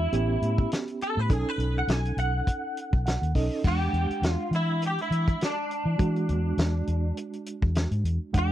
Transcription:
0.00 0.69 E4 medium
0.00 0.10 F#4 medium
0.13 0.35 A1 loud
0.13 1.28 B3 medium
0.13 1.28 C#4 medium
0.13 1.28 G4 medium
0.13 closed hi-hat medium
0.42 0.65 A2 medium
0.42 closed hi-hat medium
0.58 kick medium
0.72 snare medium
0.72 closed hi-hat medium
0.88 closed hi-hat soft
1.01 1.19 A4 medium
1.01 closed hi-hat medium
1.17 1.31 A2 medium
1.17 1.32 B4 medium
1.30 1.43 B1 medium
1.30 3.31 C#4 medium
1.30 3.31 D#4 soft
1.30 1.49 G#4 medium
1.30 3.31 A4 medium
1.30 kick loud
1.30 closed hi-hat medium
1.49 1.76 B4 medium
1.58 1.81 B1 loud
1.58 closed hi-hat medium
1.78 1.91 F#5 medium
1.88 2.11 B1 medium
1.88 2.18 G#5 medium
1.88 snare loud
1.88 closed hi-hat medium
2.05 closed hi-hat soft
2.17 2.40 B1 medium
2.17 3.61 F#5 medium
2.17 closed hi-hat medium
2.47 kick medium
2.47 closed hi-hat medium
2.77 closed hi-hat medium
2.93 3.16 B1 medium
2.93 kick medium
3.06 3.33 F#5 medium
3.06 snare medium
3.06 closed hi-hat medium
3.22 3.32 D#2 medium
3.22 closed hi-hat soft
3.35 3.48 B1 medium
3.35 3.65 C#4 medium
3.35 3.65 D#4 soft
3.35 3.65 A4 medium
3.35 3.63 D#5 medium
3.35 kick medium
3.35 open hi-hat medium
3.64 3.87 E2 loud
3.64 5.95 G#3 medium
3.64 5.95 D4 soft
3.64 4.30 G4 medium
3.64 5.95 F#5 medium
3.64 kick loud
3.64 crash medium
3.93 4.06 E2 medium
3.93 closed hi-hat soft
4.10 muted fingered electric bass stroke soft
4.10 closed hi-hat soft
4.22 4.35 E2 medium
4.22 snare loud
4.22 closed hi-hat medium
4.30 4.51 F4 medium
4.51 4.97 E3 medium
4.51 4.82 E4 medium
4.51 closed hi-hat medium
4.82 closed hi-hat medium
4.86 5.00 G4 medium
4.98 5.41 E4 medium
4.98 closed hi-hat soft
5.11 5.34 E3 medium
5.11 closed hi-hat medium
5.28 kick medium
5.28 closed hi-hat soft
5.41 7.15 D4 medium
5.41 snare medium
5.41 closed hi-hat medium
5.71 closed hi-hat medium
5.86 5.96 E3 medium
5.98 6.31 E3 medium
5.98 8.29 G#3 medium
5.98 8.30 D4 medium
5.98 8.30 F#4 medium
5.98 kick loud
5.98 closed hi-hat medium
6.16 closed hi-hat soft
6.29 6.52 E2 loud
6.29 closed hi-hat medium
6.57 6.81 E2 loud
6.57 snare loud
6.57 closed hi-hat medium
6.87 7.10 E2 medium
6.87 closed hi-hat medium
7.17 closed hi-hat medium
7.33 closed hi-hat soft
7.46 closed hi-hat medium
7.62 7.85 E2 medium
7.62 kick medium
7.75 snare loud
7.75 closed hi-hat medium
7.91 8.02 G#2 medium
7.91 closed hi-hat soft
8.04 8.17 E2 medium
8.04 closed hi-hat medium
8.33 8.51 E2 medium
8.33 8.51 G#3 medium
8.33 8.51 D4 medium
8.33 8.51 F#5 medium
8.33 kick loud
8.33 closed hi-hat medium
8.38 8.51 G4 medium

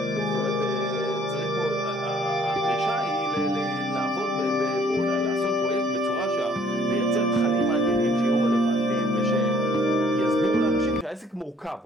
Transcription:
0.00 3.35 C3 medium
0.00 4.31 D#3 medium
0.00 0.95 G#3 medium
0.00 4.31 A#4 medium
0.00 1.91 C5 medium
0.00 11.01 D5 medium
0.00 11.01 D6 medium
0.16 1.17 G#4 medium
0.96 1.97 A#4 soft
1.64 4.31 F5 medium
1.64 4.29 G5 medium
2.56 3.57 G4 medium
3.35 4.37 G3 medium
3.35 6.71 C4 medium
3.35 4.37 D4 medium
3.65 8.96 D5 medium
3.87 6.71 G4 medium
4.96 5.97 F3 soft
5.78 10.57 C3 medium
6.02 8.90 F4 medium
6.19 9.06 A#3 medium
6.30 11.01 C5 medium
6.56 7.57 G3 medium
7.36 8.37 A#3 medium
7.61 8.59 D4 soft
7.87 8.82 F4 soft
8.62 10.55 G#3 medium
8.68 11.01 D#4 medium
9.16 11.01 A#4 medium
9.74 10.76 D#4 soft
10.54 11.01 C2 medium
10.54 11.01 A#3 medium
10.68 11.01 D#3 medium

